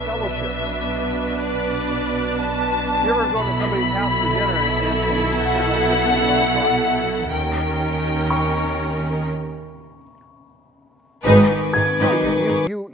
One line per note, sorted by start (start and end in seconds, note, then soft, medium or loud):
0.00 3.34 B1 soft
0.00 3.34 B2 soft
0.00 3.35 D4 soft
0.00 3.34 B4 soft
0.00 1.42 E5 medium
0.00 1.87 C#6 soft
1.42 2.38 D5 medium
2.39 3.36 A5 medium
3.38 7.28 B1 medium
3.38 7.28 B2 medium
3.38 7.28 E4 medium
3.38 7.28 A4 medium
3.38 5.35 B5 medium
5.33 7.31 F#5 loud
7.32 9.25 D#2 soft
7.32 9.25 D#3 soft
7.32 9.25 C#4 soft
7.32 9.25 A#4 soft
7.32 9.29 G5 medium
8.30 9.25 C#6 soft
11.24 11.48 G#1 medium
11.24 11.49 G#2 medium
11.24 12.67 D#3 medium
11.24 11.48 D#4 medium
11.24 11.47 B4 medium
11.24 12.67 B4 medium
11.24 12.67 G#5 medium
11.24 12.67 B5 soft
11.24 12.67 C#6 soft
11.24 12.67 D6 soft
11.49 11.58 G#2 soft
11.49 11.58 D#4 soft
11.49 11.57 B4 soft
11.73 11.83 G#1 soft
11.73 11.84 G#2 soft
11.73 11.82 D#4 soft
11.73 11.82 G#4 soft
11.73 12.67 G#6 soft
11.99 12.09 G#2 medium
11.99 12.22 D#4 medium
11.99 12.22 B4 medium
12.24 12.33 G#1 soft
12.24 12.32 G#2 soft
12.24 12.32 D#4 soft
12.24 12.32 B4 soft
12.47 12.58 G#2 soft
12.47 12.56 D#4 soft
12.47 12.55 G#4 soft